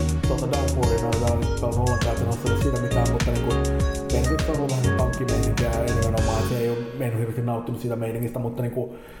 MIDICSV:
0, 0, Header, 1, 7, 480
1, 0, Start_track
1, 0, Key_signature, 6, "major"
1, 0, Tempo, 594059
1, 1151, Time_signature, 4, 2, 24, 8
1, 6900, End_track
2, 0, Start_track
2, 0, Title_t, "Digital synth lead"
2, 0, Program_c, 0, 84
2, 1151, Note_on_c, 0, 70, 93
2, 1254, Note_off_c, 0, 70, 0
2, 1510, Note_on_c, 0, 73, 71
2, 1614, Note_off_c, 0, 73, 0
2, 1631, Note_on_c, 0, 73, 91
2, 1735, Note_off_c, 0, 73, 0
2, 1990, Note_on_c, 0, 70, 81
2, 2094, Note_off_c, 0, 70, 0
2, 2111, Note_on_c, 0, 73, 87
2, 2318, Note_off_c, 0, 73, 0
2, 2351, Note_on_c, 0, 75, 81
2, 2455, Note_off_c, 0, 75, 0
2, 3071, Note_on_c, 0, 73, 106
2, 3174, Note_off_c, 0, 73, 0
2, 3432, Note_on_c, 0, 75, 90
2, 3535, Note_off_c, 0, 75, 0
2, 3551, Note_on_c, 0, 75, 79
2, 3655, Note_off_c, 0, 75, 0
2, 3911, Note_on_c, 0, 73, 85
2, 4249, Note_off_c, 0, 73, 0
2, 4512, Note_on_c, 0, 73, 87
2, 4615, Note_off_c, 0, 73, 0
2, 4751, Note_on_c, 0, 73, 88
2, 4854, Note_off_c, 0, 73, 0
2, 4992, Note_on_c, 0, 73, 85
2, 5214, Note_off_c, 0, 73, 0
2, 6900, End_track
3, 0, Start_track
3, 0, Title_t, "Tine electric piano"
3, 0, Program_c, 1, 4
3, 189, Note_on_c, 1, 61, 87
3, 190, Note_on_c, 1, 63, 86
3, 191, Note_on_c, 1, 66, 87
3, 192, Note_on_c, 1, 70, 81
3, 193, Note_on_c, 1, 73, 99
3, 302, Note_off_c, 1, 61, 0
3, 303, Note_off_c, 1, 63, 0
3, 303, Note_off_c, 1, 66, 0
3, 304, Note_off_c, 1, 70, 0
3, 304, Note_off_c, 1, 73, 0
3, 429, Note_on_c, 1, 61, 93
3, 431, Note_on_c, 1, 63, 83
3, 431, Note_on_c, 1, 66, 83
3, 432, Note_on_c, 1, 70, 83
3, 434, Note_on_c, 1, 73, 105
3, 542, Note_off_c, 1, 61, 0
3, 543, Note_off_c, 1, 63, 0
3, 543, Note_off_c, 1, 66, 0
3, 544, Note_off_c, 1, 70, 0
3, 545, Note_off_c, 1, 73, 0
3, 670, Note_on_c, 1, 61, 91
3, 670, Note_on_c, 1, 63, 82
3, 671, Note_on_c, 1, 66, 87
3, 671, Note_on_c, 1, 82, 81
3, 672, Note_on_c, 1, 70, 86
3, 674, Note_on_c, 1, 73, 98
3, 895, Note_off_c, 1, 61, 0
3, 896, Note_off_c, 1, 63, 0
3, 896, Note_off_c, 1, 66, 0
3, 897, Note_off_c, 1, 70, 0
3, 897, Note_off_c, 1, 73, 0
3, 1118, Note_off_c, 1, 82, 0
3, 1148, Note_on_c, 1, 61, 75
3, 1150, Note_on_c, 1, 66, 67
3, 1151, Note_on_c, 1, 68, 73
3, 1153, Note_on_c, 1, 70, 81
3, 1375, Note_off_c, 1, 61, 0
3, 1375, Note_off_c, 1, 66, 0
3, 1376, Note_off_c, 1, 68, 0
3, 1377, Note_off_c, 1, 70, 0
3, 1629, Note_on_c, 1, 61, 73
3, 1630, Note_on_c, 1, 66, 68
3, 1631, Note_on_c, 1, 68, 68
3, 1632, Note_on_c, 1, 70, 80
3, 1799, Note_off_c, 1, 61, 0
3, 1799, Note_off_c, 1, 66, 0
3, 1800, Note_off_c, 1, 68, 0
3, 1800, Note_off_c, 1, 70, 0
3, 1990, Note_on_c, 1, 61, 71
3, 1991, Note_on_c, 1, 66, 67
3, 1992, Note_on_c, 1, 68, 65
3, 1994, Note_on_c, 1, 70, 79
3, 2159, Note_off_c, 1, 61, 0
3, 2160, Note_off_c, 1, 66, 0
3, 2160, Note_off_c, 1, 68, 0
3, 2161, Note_off_c, 1, 70, 0
3, 2350, Note_on_c, 1, 61, 76
3, 2351, Note_on_c, 1, 66, 71
3, 2353, Note_on_c, 1, 68, 70
3, 2354, Note_on_c, 1, 73, 83
3, 2519, Note_off_c, 1, 61, 0
3, 2520, Note_off_c, 1, 66, 0
3, 2520, Note_off_c, 1, 68, 0
3, 2521, Note_off_c, 1, 73, 0
3, 2709, Note_on_c, 1, 61, 85
3, 2711, Note_on_c, 1, 66, 79
3, 2712, Note_on_c, 1, 68, 77
3, 2714, Note_on_c, 1, 70, 100
3, 2819, Note_off_c, 1, 61, 0
3, 2820, Note_off_c, 1, 66, 0
3, 2821, Note_off_c, 1, 68, 0
3, 2829, Note_on_c, 1, 61, 92
3, 2830, Note_on_c, 1, 66, 86
3, 2831, Note_on_c, 1, 68, 87
3, 2832, Note_off_c, 1, 70, 0
3, 2832, Note_on_c, 1, 73, 105
3, 3405, Note_off_c, 1, 61, 0
3, 3406, Note_off_c, 1, 66, 0
3, 3407, Note_off_c, 1, 68, 0
3, 3407, Note_off_c, 1, 73, 0
3, 3548, Note_on_c, 1, 61, 76
3, 3550, Note_on_c, 1, 66, 71
3, 3551, Note_on_c, 1, 68, 69
3, 3553, Note_on_c, 1, 73, 82
3, 3718, Note_off_c, 1, 61, 0
3, 3719, Note_off_c, 1, 66, 0
3, 3720, Note_off_c, 1, 68, 0
3, 3721, Note_off_c, 1, 73, 0
3, 3908, Note_on_c, 1, 61, 77
3, 3910, Note_on_c, 1, 66, 71
3, 3911, Note_on_c, 1, 68, 67
3, 3913, Note_on_c, 1, 70, 83
3, 4078, Note_off_c, 1, 61, 0
3, 4079, Note_off_c, 1, 66, 0
3, 4080, Note_off_c, 1, 68, 0
3, 4081, Note_off_c, 1, 70, 0
3, 4269, Note_on_c, 1, 61, 79
3, 4270, Note_on_c, 1, 66, 71
3, 4271, Note_on_c, 1, 68, 74
3, 4272, Note_on_c, 1, 75, 84
3, 4438, Note_off_c, 1, 61, 0
3, 4439, Note_off_c, 1, 66, 0
3, 4440, Note_off_c, 1, 68, 0
3, 4440, Note_off_c, 1, 75, 0
3, 4628, Note_on_c, 1, 61, 72
3, 4630, Note_on_c, 1, 66, 69
3, 4632, Note_on_c, 1, 68, 69
3, 4633, Note_on_c, 1, 75, 78
3, 4798, Note_off_c, 1, 61, 0
3, 4799, Note_off_c, 1, 66, 0
3, 4800, Note_off_c, 1, 68, 0
3, 4801, Note_off_c, 1, 75, 0
3, 4989, Note_on_c, 1, 61, 86
3, 4989, Note_on_c, 1, 66, 76
3, 4990, Note_on_c, 1, 68, 77
3, 4990, Note_on_c, 1, 70, 94
3, 5213, Note_off_c, 1, 61, 0
3, 5213, Note_off_c, 1, 66, 0
3, 5213, Note_off_c, 1, 68, 0
3, 5213, Note_off_c, 1, 70, 0
3, 6900, End_track
4, 0, Start_track
4, 0, Title_t, "String machine"
4, 0, Program_c, 2, 50
4, 0, Note_on_c, 2, 51, 82
4, 0, Note_on_c, 2, 58, 70
4, 0, Note_on_c, 2, 61, 72
4, 0, Note_on_c, 2, 66, 87
4, 1118, Note_off_c, 2, 58, 0
4, 1132, Note_off_c, 2, 51, 0
4, 1132, Note_off_c, 2, 61, 0
4, 1132, Note_off_c, 2, 66, 0
4, 1149, Note_on_c, 2, 49, 78
4, 1149, Note_on_c, 2, 56, 69
4, 1149, Note_on_c, 2, 66, 79
4, 1150, Note_on_c, 2, 58, 67
4, 2813, Note_off_c, 2, 49, 0
4, 2813, Note_off_c, 2, 58, 0
4, 2813, Note_off_c, 2, 66, 0
4, 2829, Note_on_c, 2, 54, 76
4, 2830, Note_on_c, 2, 49, 82
4, 2830, Note_on_c, 2, 66, 88
4, 4957, Note_off_c, 2, 56, 0
4, 4968, Note_off_c, 2, 54, 0
4, 4969, Note_off_c, 2, 49, 0
4, 4969, Note_off_c, 2, 66, 0
4, 4989, Note_on_c, 2, 49, 68
4, 4989, Note_on_c, 2, 56, 65
4, 4989, Note_on_c, 2, 58, 61
4, 4990, Note_on_c, 2, 66, 78
4, 5213, Note_off_c, 2, 49, 0
4, 5213, Note_off_c, 2, 56, 0
4, 5213, Note_off_c, 2, 58, 0
4, 5213, Note_off_c, 2, 66, 0
4, 6900, End_track
5, 0, Start_track
5, 0, Title_t, "Fingered electric bass"
5, 0, Program_c, 3, 33
5, 0, Note_on_c, 3, 39, 94
5, 134, Note_off_c, 3, 39, 0
5, 191, Note_on_c, 3, 51, 108
5, 374, Note_off_c, 3, 51, 0
5, 431, Note_on_c, 3, 39, 96
5, 614, Note_off_c, 3, 39, 0
5, 673, Note_on_c, 3, 42, 94
5, 763, Note_off_c, 3, 42, 0
5, 910, Note_on_c, 3, 29, 93
5, 1093, Note_off_c, 3, 29, 0
5, 1149, Note_on_c, 3, 30, 96
5, 1333, Note_off_c, 3, 30, 0
5, 1390, Note_on_c, 3, 30, 99
5, 1574, Note_off_c, 3, 30, 0
5, 1751, Note_on_c, 3, 42, 90
5, 1842, Note_off_c, 3, 42, 0
5, 1990, Note_on_c, 3, 30, 91
5, 2081, Note_off_c, 3, 30, 0
5, 2351, Note_on_c, 3, 34, 98
5, 2534, Note_off_c, 3, 34, 0
5, 2593, Note_on_c, 3, 34, 95
5, 2775, Note_off_c, 3, 34, 0
5, 2832, Note_on_c, 3, 37, 97
5, 3198, Note_off_c, 3, 37, 0
5, 3312, Note_on_c, 3, 37, 99
5, 3494, Note_off_c, 3, 37, 0
5, 3671, Note_on_c, 3, 49, 112
5, 3762, Note_off_c, 3, 49, 0
5, 3910, Note_on_c, 3, 42, 96
5, 4002, Note_off_c, 3, 42, 0
5, 4271, Note_on_c, 3, 32, 100
5, 4454, Note_off_c, 3, 32, 0
5, 4512, Note_on_c, 3, 37, 98
5, 4695, Note_off_c, 3, 37, 0
5, 4750, Note_on_c, 3, 29, 90
5, 4933, Note_off_c, 3, 29, 0
5, 4990, Note_on_c, 3, 30, 98
5, 5213, Note_off_c, 3, 30, 0
5, 6900, End_track
6, 0, Start_track
6, 0, Title_t, "Muted fingered electric bass strokes"
6, 1628, Note_on_c, 9, 29, 51
6, 1709, Note_off_c, 9, 29, 0
6, 6900, End_track
7, 0, Start_track
7, 0, Title_t, "Drums"
7, 70, Note_on_c, 9, 42, 69
7, 70, Note_on_c, 9, 82, 70
7, 151, Note_off_c, 9, 42, 0
7, 151, Note_off_c, 9, 82, 0
7, 191, Note_on_c, 9, 36, 121
7, 191, Note_on_c, 9, 54, 51
7, 192, Note_on_c, 9, 82, 69
7, 271, Note_off_c, 9, 54, 0
7, 272, Note_off_c, 9, 36, 0
7, 273, Note_off_c, 9, 82, 0
7, 309, Note_on_c, 9, 42, 52
7, 309, Note_on_c, 9, 82, 52
7, 390, Note_off_c, 9, 42, 0
7, 390, Note_off_c, 9, 82, 0
7, 429, Note_on_c, 9, 54, 53
7, 431, Note_on_c, 9, 46, 83
7, 431, Note_on_c, 9, 82, 59
7, 510, Note_off_c, 9, 54, 0
7, 512, Note_off_c, 9, 46, 0
7, 512, Note_off_c, 9, 82, 0
7, 550, Note_on_c, 9, 42, 89
7, 550, Note_on_c, 9, 82, 91
7, 631, Note_off_c, 9, 42, 0
7, 631, Note_off_c, 9, 82, 0
7, 669, Note_on_c, 9, 54, 92
7, 670, Note_on_c, 9, 82, 78
7, 671, Note_on_c, 9, 48, 67
7, 673, Note_on_c, 9, 36, 126
7, 750, Note_off_c, 9, 54, 0
7, 751, Note_off_c, 9, 82, 0
7, 752, Note_off_c, 9, 48, 0
7, 754, Note_off_c, 9, 36, 0
7, 791, Note_on_c, 9, 42, 61
7, 791, Note_on_c, 9, 82, 56
7, 872, Note_off_c, 9, 42, 0
7, 872, Note_off_c, 9, 82, 0
7, 909, Note_on_c, 9, 54, 46
7, 910, Note_on_c, 9, 46, 83
7, 910, Note_on_c, 9, 82, 58
7, 911, Note_on_c, 9, 45, 107
7, 990, Note_off_c, 9, 54, 0
7, 991, Note_off_c, 9, 46, 0
7, 991, Note_off_c, 9, 82, 0
7, 992, Note_off_c, 9, 45, 0
7, 1029, Note_on_c, 9, 42, 76
7, 1029, Note_on_c, 9, 82, 74
7, 1031, Note_on_c, 9, 43, 102
7, 1109, Note_off_c, 9, 42, 0
7, 1109, Note_off_c, 9, 82, 0
7, 1112, Note_off_c, 9, 43, 0
7, 1150, Note_on_c, 9, 36, 112
7, 1150, Note_on_c, 9, 82, 75
7, 1231, Note_off_c, 9, 36, 0
7, 1231, Note_off_c, 9, 82, 0
7, 1270, Note_on_c, 9, 42, 50
7, 1270, Note_on_c, 9, 82, 50
7, 1351, Note_off_c, 9, 42, 0
7, 1351, Note_off_c, 9, 82, 0
7, 1391, Note_on_c, 9, 82, 57
7, 1471, Note_off_c, 9, 82, 0
7, 1509, Note_on_c, 9, 42, 67
7, 1509, Note_on_c, 9, 82, 65
7, 1590, Note_off_c, 9, 42, 0
7, 1590, Note_off_c, 9, 82, 0
7, 1629, Note_on_c, 9, 36, 116
7, 1632, Note_on_c, 9, 39, 98
7, 1632, Note_on_c, 9, 82, 73
7, 1635, Note_on_c, 9, 38, 77
7, 1709, Note_off_c, 9, 36, 0
7, 1712, Note_off_c, 9, 39, 0
7, 1712, Note_off_c, 9, 82, 0
7, 1716, Note_off_c, 9, 38, 0
7, 1752, Note_on_c, 9, 42, 45
7, 1752, Note_on_c, 9, 82, 48
7, 1833, Note_off_c, 9, 42, 0
7, 1833, Note_off_c, 9, 82, 0
7, 1872, Note_on_c, 9, 82, 60
7, 1953, Note_off_c, 9, 82, 0
7, 1991, Note_on_c, 9, 42, 66
7, 1991, Note_on_c, 9, 82, 64
7, 2071, Note_off_c, 9, 42, 0
7, 2071, Note_off_c, 9, 82, 0
7, 2111, Note_on_c, 9, 36, 112
7, 2112, Note_on_c, 9, 82, 64
7, 2191, Note_off_c, 9, 36, 0
7, 2193, Note_off_c, 9, 82, 0
7, 2229, Note_on_c, 9, 42, 51
7, 2229, Note_on_c, 9, 82, 51
7, 2310, Note_off_c, 9, 42, 0
7, 2310, Note_off_c, 9, 82, 0
7, 2352, Note_on_c, 9, 82, 56
7, 2433, Note_off_c, 9, 82, 0
7, 2470, Note_on_c, 9, 42, 84
7, 2470, Note_on_c, 9, 82, 87
7, 2551, Note_off_c, 9, 42, 0
7, 2551, Note_off_c, 9, 82, 0
7, 2590, Note_on_c, 9, 39, 118
7, 2590, Note_on_c, 9, 82, 72
7, 2593, Note_on_c, 9, 36, 113
7, 2593, Note_on_c, 9, 38, 95
7, 2670, Note_off_c, 9, 82, 0
7, 2671, Note_off_c, 9, 39, 0
7, 2673, Note_off_c, 9, 36, 0
7, 2674, Note_off_c, 9, 38, 0
7, 2711, Note_on_c, 9, 42, 56
7, 2711, Note_on_c, 9, 82, 56
7, 2792, Note_off_c, 9, 42, 0
7, 2792, Note_off_c, 9, 82, 0
7, 2830, Note_on_c, 9, 82, 54
7, 2910, Note_off_c, 9, 82, 0
7, 2948, Note_on_c, 9, 42, 71
7, 2948, Note_on_c, 9, 82, 71
7, 3029, Note_off_c, 9, 42, 0
7, 3029, Note_off_c, 9, 82, 0
7, 3069, Note_on_c, 9, 82, 76
7, 3070, Note_on_c, 9, 36, 118
7, 3150, Note_off_c, 9, 82, 0
7, 3151, Note_off_c, 9, 36, 0
7, 3190, Note_on_c, 9, 42, 53
7, 3190, Note_on_c, 9, 82, 53
7, 3271, Note_off_c, 9, 42, 0
7, 3271, Note_off_c, 9, 82, 0
7, 3310, Note_on_c, 9, 46, 78
7, 3310, Note_on_c, 9, 82, 57
7, 3391, Note_off_c, 9, 46, 0
7, 3391, Note_off_c, 9, 82, 0
7, 3428, Note_on_c, 9, 42, 68
7, 3428, Note_on_c, 9, 82, 66
7, 3509, Note_off_c, 9, 42, 0
7, 3509, Note_off_c, 9, 82, 0
7, 3548, Note_on_c, 9, 36, 114
7, 3551, Note_on_c, 9, 39, 100
7, 3551, Note_on_c, 9, 82, 71
7, 3554, Note_on_c, 9, 38, 83
7, 3629, Note_off_c, 9, 36, 0
7, 3631, Note_off_c, 9, 39, 0
7, 3631, Note_off_c, 9, 82, 0
7, 3635, Note_off_c, 9, 38, 0
7, 3671, Note_on_c, 9, 42, 47
7, 3671, Note_on_c, 9, 82, 48
7, 3751, Note_off_c, 9, 42, 0
7, 3751, Note_off_c, 9, 82, 0
7, 3791, Note_on_c, 9, 46, 87
7, 3791, Note_on_c, 9, 82, 61
7, 3872, Note_off_c, 9, 46, 0
7, 3872, Note_off_c, 9, 82, 0
7, 3910, Note_on_c, 9, 42, 70
7, 3910, Note_on_c, 9, 82, 69
7, 3990, Note_off_c, 9, 42, 0
7, 3990, Note_off_c, 9, 82, 0
7, 4030, Note_on_c, 9, 36, 116
7, 4031, Note_on_c, 9, 82, 66
7, 4111, Note_off_c, 9, 36, 0
7, 4112, Note_off_c, 9, 82, 0
7, 4148, Note_on_c, 9, 42, 52
7, 4148, Note_on_c, 9, 82, 51
7, 4229, Note_off_c, 9, 42, 0
7, 4229, Note_off_c, 9, 82, 0
7, 4271, Note_on_c, 9, 46, 80
7, 4271, Note_on_c, 9, 82, 57
7, 4352, Note_off_c, 9, 46, 0
7, 4352, Note_off_c, 9, 82, 0
7, 4389, Note_on_c, 9, 42, 82
7, 4389, Note_on_c, 9, 82, 86
7, 4470, Note_off_c, 9, 42, 0
7, 4470, Note_off_c, 9, 82, 0
7, 4508, Note_on_c, 9, 82, 72
7, 4509, Note_on_c, 9, 39, 124
7, 4512, Note_on_c, 9, 36, 119
7, 4512, Note_on_c, 9, 38, 95
7, 4589, Note_off_c, 9, 82, 0
7, 4590, Note_off_c, 9, 39, 0
7, 4593, Note_off_c, 9, 36, 0
7, 4593, Note_off_c, 9, 38, 0
7, 4629, Note_on_c, 9, 42, 56
7, 4629, Note_on_c, 9, 82, 56
7, 4710, Note_off_c, 9, 42, 0
7, 4710, Note_off_c, 9, 82, 0
7, 4748, Note_on_c, 9, 46, 75
7, 4748, Note_on_c, 9, 82, 52
7, 4829, Note_off_c, 9, 46, 0
7, 4829, Note_off_c, 9, 82, 0
7, 4867, Note_on_c, 9, 42, 72
7, 4867, Note_on_c, 9, 82, 69
7, 4948, Note_off_c, 9, 42, 0
7, 4948, Note_off_c, 9, 82, 0
7, 4989, Note_on_c, 9, 49, 85
7, 4990, Note_on_c, 9, 36, 101
7, 5070, Note_off_c, 9, 49, 0
7, 5071, Note_off_c, 9, 36, 0
7, 6900, End_track
0, 0, End_of_file